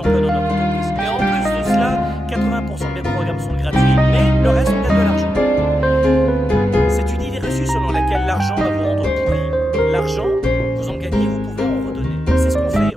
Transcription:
<<
  \new Staff \with { instrumentName = "Tine electric piano" } { \time 4/4 \key c \minor \tempo 4 = 130 bes'8 f''4. g''8 g''8 ees''8 f''8~ | f''8 r2. r8 | g''8 ees''4 c''8 cis''8 ees''4 d''8~ | d''8 c''4 b'2 r8 |
r8 bes''8 aes''8 fis''8 g''8 ees''8 d''8 c''8 | des''8 c''8 <a' bes'>8 aes'8 g'8 r4. | r2 r8 c''8 d''8 e''8 | }
  \new Staff \with { instrumentName = "Violin section" } { \time 4/4 \key c \minor bes8 f'4. g'8 g'8 ees'8 f'8~ | f'8 r2. r8 | g'8 ees'4 c'8 cis'8 ees'4 d'8~ | d'8 c'4 b2 r8 |
r1 | r1 | r1 | }
  \new Staff \with { instrumentName = "Nylon-string guitar" } { \time 4/4 \key c \minor << { <g d' f'>4 <g d' f'>4. <g d' f'>4 <aes c' f'>8~ | <aes c' f'>4 <aes c' f'>8 r8 <b f' bes'>8 <b f' bes'>4. | <g bes ees'>4 <g bes ees'>4 <g cis' e'>8 <g cis'>4 <c' f' aes'>8~ | <c' f' aes'>4 <c' f' aes'>4 <b f' aes'>8 <b f' aes'>4. |
<bes ees' g'>4 <bes ees' g'>4 r8 <bes ees' g'>4 <des' g' c''>8~ | <des' g' c''>4 <des' g' c''>4. <des' g' c''>4. | <c' g' bes'>8 r8 <c' g' bes'>4. <c' g' bes'>4 <aes ees' g'>8 | } \\ { ees2 bes,2 | d2 des2 | c2 a,2 | d2 g2 |
c2 g,2 | ees2 bes,2 | aes2 ees2 | } >> }
  \new Staff \with { instrumentName = "Upright bass" } { \clef bass \time 4/4 \key c \minor ees,2 bes,,16 r16 bes,,4 ees,8 | d,2 des,8 aes,,4 des,8 | c,2 a,,8 e,4 a,,8 | d,2 g,,8 d,4 g,8 |
c,2 g,16 r16 g,4 d,8 | ees,2 bes,,16 r16 bes,,4 ees,8 | aes,,2 ees,16 r16 ees,4 aes,,8 | }
>>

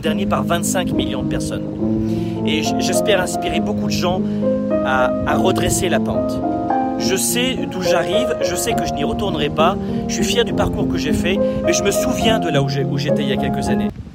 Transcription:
<<
  \new Staff \with { instrumentName = "Grand piano" } { \time 3/4 \key aes \major \tempo 4 = 104 << { r2. | r4. f''8 \tuplet 3/2 { ees''4 f''8 } | r2. | r4. ees''8 f''8 g''8 |
r2. | r2. | r2. | r4. des''8 f''8 aes''8 | } \\ { r2. | r2. | r4. c''8 ees''8 ees''8 | f''2 r4 |
r4. c''8 ees''8 des''8 | f''2 r4 | r4. c''8 ees''8 ees''8 | f''2 r4 | } >> }
  \new Staff \with { instrumentName = "Grand piano" } { \clef bass \time 3/4 \key aes \major aes,8 ees8 c'8 ees'8 ees4 | a,8 f8 a8 c'8 f4 | aes,8 ees8 aes8 c'8 ees'8 c'8 | a,8 f8 a8 c'8 ees'8 c'8 |
bes,8 f8 des'8 f'8 bes'8 f'8 | ees,8 bes,8 ees8 g8 bes8 g8 | f,8 c8 aes8 c'8 f'8 c'8 | f,8 des8 f8 aes8 des'8 aes8 | }
>>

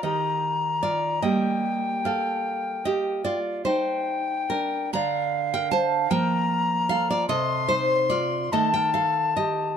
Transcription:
<<
  \new Staff \with { instrumentName = "Flute" } { \time 12/8 \key ees \lydian \tempo 4. = 49 bes''4. g''2~ g''8 r8 g''4. | f''4. bes''4. c'''4. a''4. | }
  \new Staff \with { instrumentName = "Nylon-string guitar" } { \time 12/8 \key ees \lydian << { <g' ees''>4 <f' d''>8 <g' ees''>4 <a' f''>4 <g' ees''>8 <f' d''>8 <ees' c''>4 <d' bes'>8 | <d'' bes''>8. <bes' g''>16 <c'' a''>8 <bes' g''>4 <a' f''>16 <f' d''>16 <a' ees''>8 <ees' c''>8 <f' d''>8 <a' ees''>16 <bes' g''>16 <a' f''>8 <g' ees''>8 | } \\ { ees4. <g bes>1~ <g bes>8 | d4. <f bes>4. c4. <ees a>4. | } >> }
>>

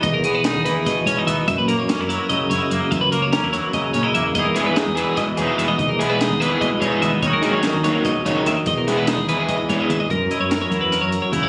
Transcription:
<<
  \new Staff \with { instrumentName = "Clean electric guitar" } { \time 7/8 \key e \lydian \tempo 4 = 146 dis''16 ais'16 gis'16 b'16 gis'8 b'16 gis'16 dis''8 cis''16 dis''16 e''16 dis''16 | e''16 b'16 ais'16 cis''16 ais'8 cis''16 ais'16 dis''8 cis''16 dis''16 e''16 dis''16 | e''16 b'16 ais'16 cis''16 ais'8 cis''16 ais'16 dis''8 cis''16 dis''16 e''16 dis''16 | dis''16 ais'16 gis'16 b'16 gis'8 b'16 gis'16 dis''8 cis''16 dis''16 e''16 dis''16 |
dis''16 ais'16 gis'16 b'16 gis'8 b'16 gis'16 dis''8 cis''16 dis''16 e''16 dis''16 | cis''16 ais'16 gis'16 cis''16 ais'8 cis''16 ais'16 dis''8 cis''16 dis''16 e''16 dis''16 | dis''16 ais'16 gis'16 b'16 gis'8 b'16 gis'16 dis''8 cis''16 dis''16 e''16 dis''16 | ais'8 dis''16 cis''16 ais'16 cis''16 ais'16 b'8 cis''16 ais'16 cis''16 ais'16 cis''16 | }
  \new Staff \with { instrumentName = "Clean electric guitar" } { \time 7/8 \key e \lydian << { r8 b8 dis'4. cis'16 dis'16 b8 | r8 ais8 cis'16 e'4~ e'16 e'8 ais8 | r8 ais8 cis'16 e'4~ e'16 cis'16 e'16 ais8 | <e b dis' gis'>8 b8 dis'4. dis'8 b8 |
r8 b8 dis'4. dis'8 b8 | <fis cis' dis' fis'>8 cis'8 dis'2~ dis'8 | r8 b8 dis'2~ dis'8 | ais'8 e'8 ais'8 e'8 ais'4 e'8 | } \\ { <e, e>4. e8 b,4. | fis,4. fis8 cis4. | fis,4. fis8 cis4. | e,4. e8 b,4. |
e,4. e8 b,4. | dis4. fis8 b,8 cis8 dis8 | e,4. e4. e,8 | fis,4. fis4. cis8 | } >> }
  \new Staff \with { instrumentName = "Overdriven electric guitar" } { \time 7/8 \key e \lydian r2. r8 | r2. r8 | r2. r8 | r8 <gis b e' gis'>8 r8 <gis b e' gis'>8 r8 <gis b e' gis'>8 r8 |
r8 <gis b e' gis'>8 r8 <gis b e' gis'>8 r8 <gis b e' gis'>8 r8 | r8 <dis fis ais dis'>8 r8 <dis fis ais dis'>8 r8 <dis fis ais dis'>8 r8 | r8 <e gis b e'>8 r8 <e gis b e'>8 r8 <e gis b e'>8 r8 | r2. r8 | }
  \new Staff \with { instrumentName = "Fingered electric bass" } { \clef bass \time 7/8 \key e \lydian dis,16 b,,4 dis,8 r8. gis,16 r16 dis,8 | fis,16 ais,8 r8 fis,8 r8. fis,16 r16 fis,16 r16 | e,16 cis,4 e,8 r8. ais,16 r16 e,8 | e,16 gis,8 r8 e,8 r8. e,16 r16 e,16 r16 |
dis,16 b,,4 dis,8 r8. gis,16 r16 dis,8 | dis,16 gis,8 r8 dis,8 r8. dis,16 r16 dis,16 r16 | e,16 b,,4 dis,8 r8. gis,16 r16 dis,8 | fis,8 r16 fis,8. e,8. fis,8 r16 e,8 | }
  \new DrumStaff \with { instrumentName = "Drums" } \drummode { \time 7/8 <hh bd>8 hh8 <hh sn>8 <hh sn>8 <hh bd sn>8 hh8 hh8 | <hh bd>8 hh8 <hh sn>8 hh8 <hh bd>8 <hh sn>8 hh8 | <hh bd>8 hh8 <hh sn>8 <hh sn>8 <hh bd>8 <hh sn>8 hh8 | <hh bd>8 <hh sn>8 <hh sn>8 hh8 <hh bd sn>8 hh8 hh8 |
<hh bd>8 hh8 <hh sn>8 hh8 <hh bd>8 hh8 hh8 | <hh bd>8 <hh sn>8 <hh sn>8 <hh sn>8 <hh bd>8 hh8 <hh sn>8 | <hh bd>8 <hh sn>8 <hh sn>8 hh8 <hh bd>8 hh8 hh8 | <hh bd>8 hh8 <hh sn>8 <hh bd>8 <hh sn>8 hh8 <hh bd>8 | }
>>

